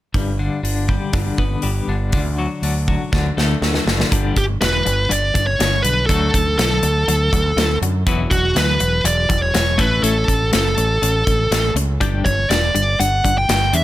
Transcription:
0.14 G1 G2, kick, open hi-hat
0.39 D3
0.63 G1 D3, open hi-hat
0.88 G3, kick
1.13 G1 D3, kick, open hi-hat
1.38 G1 B3, kick
1.62 G1 G3, open hi-hat
1.88 G1 D3
2.12 D2 D3, kick, open hi-hat
2.38 F#3
2.62 D2 D3, open hi-hat
2.88 F#3, kick
3.12 D2 D3, kick, snare
3.37 D2 A3, snare
3.62 D2 F#3, snare
3.74 snare
3.86 F#1 D3, snare
4.00 snare
4.11 G1 G2 D3 G3, kick, closed hi-hat
4.36 G1 G2 D3 G4, kick, closed hi-hat
4.61 E1 G2 D3 B4, snare, closed hi-hat
4.85 G1 G2 D3, closed hi-hat
5.09 G1 G2 D3 D5, closed hi-hat
5.34 G1 G2 D3, kick, closed hi-hat
5.47 C#5
5.59 G1 G2 D3, snare, closed hi-hat
5.82 B1 G2 D3 B4, closed hi-hat
6.06 D2 D3 F#3 A4, kick, closed hi-hat
6.10 A3
6.34 D2 D3 F#3, kick, closed hi-hat
6.58 B1 D3 F#3 A4, snare, closed hi-hat
6.83 D2 D3 F#3, closed hi-hat
7.08 D2 D3 F#3, closed hi-hat
7.33 D2 D3 F#3, kick, closed hi-hat
7.56 D2 D3 F#3, snare, closed hi-hat
7.82 F#2 D3 F#3, closed hi-hat
8.07 E1 E3 F#3 B3, kick, closed hi-hat
8.31 E1 F#3 F#4, kick, closed hi-hat
8.55 D2 E3 F#3 B4, snare, closed hi-hat
8.80 E1 E3 F#3, closed hi-hat
9.04 E1 E3 F#3 D5, closed hi-hat
9.29 E1 E3 F#3, kick, closed hi-hat
9.42 C#5
9.54 E1 E3 F#3, snare, closed hi-hat
9.78 A1 A3 C#4 E4 B4, kick, closed hi-hat
10.03 A1 A3 C#4 E4 A4, closed hi-hat
10.27 A1 A3 C#4, kick, closed hi-hat
10.52 F#1 A3 C#4 A4, snare, closed hi-hat
10.77 A1 A3 C#4, closed hi-hat
11.02 A1 A3 C#4, closed hi-hat
11.27 A1 A3 C#4, kick, closed hi-hat
11.51 A1 A3 C#4, snare, closed hi-hat
11.75 C#2 A3 C#4, closed hi-hat
12.00 G1 G3 D4 G4, kick, closed hi-hat
12.25 G1 G3 D4 C#5, kick, closed hi-hat
12.50 E1 G3 D4 D5, snare, closed hi-hat
12.75 G1 G3 D4, closed hi-hat
12.99 G1 G3 D4 F#5, closed hi-hat
13.24 G1 G3 D4, kick, closed hi-hat
13.38 G5
13.49 G1 G3 D4, snare, closed hi-hat
13.73 E2 G3 D4 E5, closed hi-hat

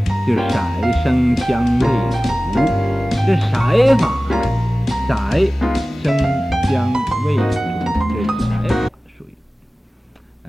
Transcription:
0.06 G2 A#5, ride
0.36 G3 A#3 C#4 F4 G5
0.49 F2 A#5, snare, hi-hat pedal, ride
0.83 F5
0.93 D#2, ride
1.36 C#2, snare, hi-hat pedal, ride
1.41 G5
1.67 ride
1.80 A#1 G3 A#3 C#4 F4, ride
1.84 A#5
2.10 G5, snare
2.24 F1, snare, hi-hat pedal, ride
2.29 A#5
2.53 G3 A#3 C#4 F4, ride
2.57 F5
2.67 G1, ride
3.11 G#1, snare, hi-hat pedal, ride
3.17 G5
3.41 ride
3.54 A#1, ride
3.61 C#6
3.85 A#5, snare
3.99 C#2 C#6, snare, hi-hat pedal, ride
4.30 G3 A#3 C#4 F4 A#5
4.43 A#1, ride
4.87 C2 A#5, snare, hi-hat pedal, ride
5.17 ride
5.31 C#2, ride
5.61 G#3 B3 D#4 F4
5.75 D#2, snare, hi-hat pedal, ride
6.04 E5, muted upright bass stroke, ride
6.18 F2, ride
6.24 F5
6.49 G5, kick
6.63 G2, snare, hi-hat pedal, ride
6.67 G#5
6.93 B5, muted upright bass stroke
7.07 G#2, ride
7.11 C6
7.37 A#3 C4 D#4 F#4
7.41 D#5
7.50 F2, hi-hat pedal, mid tom
7.56 F#5
7.66 mid tom
7.81 mid tom
7.86 A#5
7.94 D#2, high tom
8.01 C6
8.10 high tom
8.24 high tom
8.29 D#6
8.38 A#1, snare, hi-hat pedal
8.69 G#2 A#3 C4 D#4 F#4, kick, crash
8.83 G#1

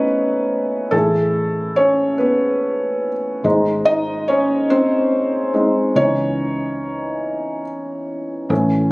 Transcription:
Already playing: A1 A3 B3 C#4 D#4 E4 B4 C#5 D#5
0.91 A1 A3 E4 G#4 A4
1.76 C#4 C#5
2.18 B3 B4
3.44 G#1 G#3 D#4 C5
3.85 D#4 D#5
4.28 C#4 C#5
4.70 C4 C5
5.54 G#3 C4 D#4
5.96 C#2 E3 B3 C#4 D#4 C#5
8.49 A1 E3 A3 C#4

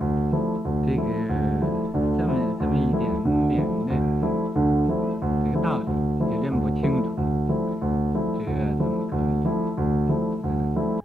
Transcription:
0.01 D2
0.32 F3 G3 A3 C4 E4
0.65 D2
0.97 F3 G3 A3 C4 E4
1.29 D2
1.61 F3 G3 A3 C4 E4
1.94 D2 D3
2.27 F3 G3 A3 C4 E4
2.60 D2
2.93 F3 G3 A3 C4 E4
3.25 D2 D3
3.57 F3 G3 A3 C4 E4
3.90 D2
4.22 F3 G3 A3 C4 E4
4.55 D2 D3
4.88 F3 G3 A3 C4 E4
5.22 D2
5.54 F3 G3 A3 C4 E4
5.87 D2
6.20 F3 G3 A3 C4 E4
6.51 D2
6.83 F3 G3 A3 C4 E4
7.17 D2
7.49 F3 G3 A3 C4 E4
7.82 D2
8.14 F3 G3 A3 C4 E4
8.47 D2
8.79 F3 G3 A3 C4 E4
9.12 D2
9.45 F3 G3 A3 C4 E4
9.77 D2
10.08 F3 G3 A3 C4 E4
10.44 D2
10.75 F3 G3 A3 C4 E4

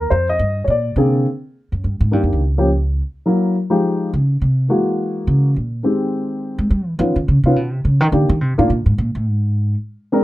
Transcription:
Already playing: A#4
0.10 F2 C5
0.29 D#5
0.39 G2
0.64 A#2 C#5
0.70 D5
0.96 C3 D3 A#3 C4 G#4
1.72 F#2
1.84 G2
2.00 G#2
2.11 G2 D#3 A#3 D4 G4
2.23 F2
2.33 C#2
2.58 F3 A#3 C#4 G4
3.26 F#3 A#3 E4 A#4
3.70 F3 G#3 D#4 G4
4.14 C#3
4.42 C3
4.68 E3 G#3 A#3 F#4
5.27 C#3
5.56 A#2
5.83 D#3 G#3 C4 G4
6.58 G#3
6.70 G3
6.87 E3
6.99 D#3 F3 B3 C#4 F4
7.16 D#3
7.28 C#3
7.43 C3 D#3 B3 C#4 F4
7.56 B2
7.72 C3
7.85 C#3
8.00 D#3
8.12 D3 D#3 A#3 D4 G4
8.29 D#3
8.41 C3
8.58 A2 D#3 A#3 D4 F4
8.70 A#2
8.86 G#2
8.98 A#2
9.15 A2
9.28 G#2
10.12 G#3 C4 D4 A#4

